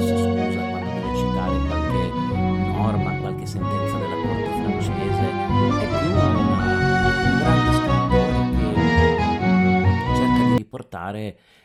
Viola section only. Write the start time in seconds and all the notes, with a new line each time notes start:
Already playing: C#5
1.04 B3
1.46 C#4
1.67 D#4
1.88 B3
2.11 B3
2.32 F#3
2.75 G#3
2.97 F#3
3.61 B3 E4
3.71 G#3
3.82 E3
3.93 B3
4.24 B3
4.34 G#3
4.46 E3
4.55 B3
4.66 G#3
4.77 E3
4.87 B3 F4
4.98 G3
5.09 F3
5.19 B3
5.49 B3
5.60 G3
5.71 F3
5.82 B3
5.93 G3
6.04 F3
6.15 A#3 C#4
6.37 A#3 C#4
6.58 A#3 C#4
6.80 A#3 C#4
7.01 A#3 C#4
7.23 A#3 C#4
7.44 B3 D#4
7.67 B3 D#4
7.88 B3 D#4
8.10 B3 D#4
8.32 B3 D#4
8.52 B3 D#4
8.75 B3 E4
8.95 B3 E4
9.19 B3 E4
9.41 A#3 C#4
9.62 A#3 C#4
9.84 A#3 C#4
10.07 B3 D#4
10.30 B3 D#4
10.51 B3 D#4